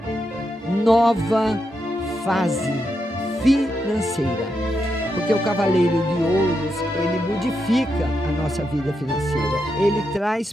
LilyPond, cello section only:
\new Staff \with { instrumentName = "Cello section" } { \time 2/4 \key d \minor \tempo 4 = 107 f'4 d'8 c'8 | cis'4 d'8 d'8~ | d'4 c'8 d'8 | e'4 f'4 |
e'4 d'4 | c'4 d'4 | e'4 cis'4 | f'4 f'8 g'8 |
a'4 f'4 | }